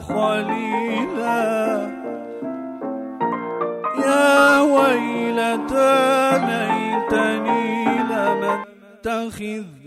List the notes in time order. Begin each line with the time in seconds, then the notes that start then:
0.09 F1 F2 F5
0.22 G4 G5
0.48 C3 C4 F4 A4 A5
0.72 A#4 G5 A#5
0.87 G1 G2
0.98 C5 C6
1.26 E3 A#3 E4 A#5
1.38 G4 G5
1.64 A2 C4 F4 C5 F5
2.04 A#2 D4
2.42 C3 E4
2.81 A2 C4
3.20 A#1 A#2 A#5
3.32 C5 C6
3.60 F3 A#3 D4 D5 D6
3.84 D#5 C6 D#6
3.97 C2 C3
4.09 E5 E6
4.36 D#3 A3 D#4 D#6
4.48 C5 C6
4.76 D2 D3 A#4 F5 A#5
5.13 F3 A#3 D4
5.52 D2 D3
5.92 F3 A#3 D4
6.30 F1 F2 F5
6.42 G4 G5
6.69 F3 C4 A4 A5
6.92 A#4 G5 A#5
7.07 G1 G2
7.19 C5 C6
7.47 E3 C4 A#4 G5 A#5
7.86 C2 C3 G5
7.98 A4 A5
8.26 E3 A#3 D4 A#4 A#5
8.49 C5 A5 C6